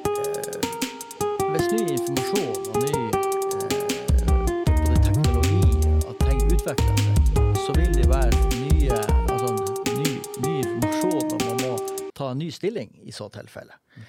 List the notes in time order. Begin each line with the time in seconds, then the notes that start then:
0.05 G#4, closed hi-hat
0.15 closed hi-hat
0.24 closed hi-hat
0.34 closed hi-hat
0.44 closed hi-hat
0.53 closed hi-hat
0.63 A#4, snare, closed hi-hat
0.72 closed hi-hat
0.82 snare, closed hi-hat
1.01 closed hi-hat
1.11 closed hi-hat
1.21 G#4, closed hi-hat
1.39 G4, closed hi-hat
1.59 F4, closed hi-hat
1.69 closed hi-hat
1.78 closed hi-hat
1.88 closed hi-hat
1.97 closed hi-hat
2.07 closed hi-hat
2.17 G4, snare, open hi-hat
2.27 closed hi-hat
2.35 snare, closed hi-hat
2.55 closed hi-hat
2.65 closed hi-hat
2.74 G#4, closed hi-hat
2.81 closed hi-hat
2.87 closed hi-hat
2.93 A#4, closed hi-hat
3.13 G4, closed hi-hat
3.23 closed hi-hat
3.32 closed hi-hat
3.42 closed hi-hat
3.51 closed hi-hat
3.60 closed hi-hat
3.70 G#4, snare, closed hi-hat
3.80 closed hi-hat
3.89 snare, closed hi-hat
4.08 A#1, kick, closed hi-hat
4.18 closed hi-hat
4.28 A#1 G4, kick, closed hi-hat
4.47 F4, closed hi-hat
4.67 D#2 D#4, kick, closed hi-hat
4.77 closed hi-hat
4.86 closed hi-hat
4.96 G2, kick, closed hi-hat
5.05 closed hi-hat
5.14 D#3, closed hi-hat
5.24 D#2 G4, kick, snare, closed hi-hat, open hi-hat
5.34 closed hi-hat
5.43 G2, snare, closed hi-hat
5.62 D#2, kick, closed hi-hat
5.72 closed hi-hat
5.82 closed hi-hat
6.01 closed hi-hat
6.21 G#1 G#4, kick, closed hi-hat
6.31 closed hi-hat
6.40 closed hi-hat
6.50 closed hi-hat
6.59 closed hi-hat
6.68 closed hi-hat
6.78 G#2 A#4, kick, snare, closed hi-hat
6.88 closed hi-hat
6.97 snare, closed hi-hat
7.16 G#1, kick, closed hi-hat
7.26 closed hi-hat
7.36 G#2 G#4, kick, closed hi-hat
7.55 G4, closed hi-hat
7.74 G#1 F4, kick, closed hi-hat
7.85 closed hi-hat
7.94 closed hi-hat
8.03 G#1, kick, closed hi-hat
8.13 closed hi-hat
8.22 closed hi-hat
8.32 G#1 G4, kick, snare, open hi-hat
8.42 closed hi-hat
8.51 snare, closed hi-hat
8.70 G#1, kick, closed hi-hat
8.80 closed hi-hat
8.90 G#4, closed hi-hat
8.96 closed hi-hat
9.03 closed hi-hat
9.09 A#1 A#4, kick, closed hi-hat
9.28 G4, closed hi-hat
9.39 closed hi-hat
9.47 closed hi-hat
9.57 closed hi-hat
9.67 closed hi-hat
9.76 closed hi-hat
9.86 G#4, snare, closed hi-hat
9.96 closed hi-hat
10.05 snare, closed hi-hat
10.24 closed hi-hat
10.34 closed hi-hat
10.43 G4, closed hi-hat
10.63 F4, closed hi-hat
10.82 D#4, closed hi-hat
10.92 closed hi-hat
11.01 closed hi-hat
11.11 closed hi-hat
11.20 closed hi-hat
11.30 closed hi-hat
11.40 G4, snare, closed hi-hat, open hi-hat
11.49 closed hi-hat
11.59 snare, closed hi-hat
11.78 closed hi-hat
11.88 closed hi-hat
11.98 closed hi-hat